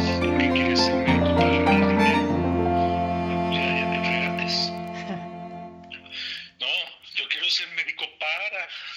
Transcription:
0.00 1.03 F2 medium
0.00 0.20 A3 medium
0.00 1.04 F4 medium
0.07 0.30 C5 medium
0.21 0.52 D4 medium
0.21 0.45 F4 medium
0.21 0.29 D6 loud
0.37 0.59 C4 medium
0.50 0.79 C4 medium
0.50 0.73 C5 medium
0.50 0.58 C6 medium
0.64 0.87 F4 medium
0.78 1.07 A3 medium
0.78 1.02 C5 medium
0.78 0.86 A5 loud
0.93 1.07 C4 medium
1.07 2.26 F2 medium
1.07 1.16 A#3 loud
1.07 2.05 D4 medium
1.07 1.16 A#5 loud
1.21 1.45 D5 medium
1.36 1.44 F3 loud
1.36 1.60 A#4 medium
1.36 1.45 F5 loud
1.51 1.76 D4 medium
1.66 1.98 G3 loud
1.66 1.91 A#4 loud
1.66 1.74 G5 loud
1.82 2.08 D5 medium
1.97 2.16 A3 loud
1.97 2.24 A#4 medium
1.97 2.13 A5 loud
2.14 2.30 A#3 medium
2.14 2.30 D4 medium
2.14 2.20 A#5 loud
2.30 6.30 F2 medium
2.30 5.60 F3 medium
2.30 5.60 A3 medium
2.30 5.60 F5 medium
2.37 6.33 F3 medium
2.44 6.37 C4 medium
2.51 6.40 F4 medium
2.58 6.44 A4 medium
2.65 6.47 F5 medium

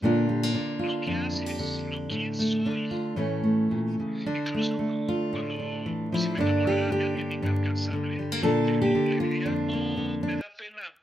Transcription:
0.02 0.55 A#2 medium
0.02 0.53 D3 medium
0.02 0.29 A#3 medium
0.02 0.54 D4 medium
0.02 0.78 F4 medium
0.29 0.43 G3 soft
0.43 2.11 A#3 soft
0.54 1.58 D3 medium
0.54 1.06 D4 medium
0.79 1.32 F4 soft
1.06 2.07 F2 soft
1.06 2.07 D4 medium
1.33 1.46 E4 soft
1.46 2.11 G4 soft
1.59 2.64 D3 soft
2.11 2.64 A2 medium
2.39 3.15 A3 soft
2.65 3.16 D3 soft
2.65 3.15 D4 soft
2.91 3.14 F4 soft
3.16 3.71 A2 medium
3.16 4.23 E3 soft
3.16 3.42 A3 soft
3.16 4.24 C#4 soft
3.43 4.23 A3 soft
3.71 3.99 A#2 soft
4.00 4.26 C#3 soft
4.26 5.86 D3 medium
4.26 5.58 D4 medium
4.54 4.78 A3 soft
4.79 6.35 A3 medium
5.08 6.13 F4 medium
5.33 6.38 A2 medium
5.60 6.40 D4 soft
5.86 6.12 E3 medium
6.12 6.38 F3 medium
6.12 6.39 E4 medium
6.38 7.41 G2 medium
6.38 6.89 D3 soft
6.38 8.18 A#3 soft
6.38 7.16 D4 medium
6.67 6.91 G4 medium
6.91 7.92 D3 medium
6.91 8.19 G4 medium
7.17 7.42 D4 soft
7.42 8.41 G2 medium
7.42 8.45 D4 soft
7.93 8.43 D3 soft
8.19 8.32 G3 soft
8.32 8.43 A#3 soft
8.43 8.94 A#2 medium
8.43 8.94 D3 soft
8.43 9.72 A#3 soft
8.43 9.44 D4 medium
8.43 8.81 A4 medium
8.81 9.20 G4 medium
8.95 9.96 D3 medium
9.20 9.97 F4 medium
9.46 10.41 F2 medium
9.46 10.22 D4 medium
9.73 10.41 A#3 soft
9.97 10.41 D3 medium
10.23 10.41 D4 medium

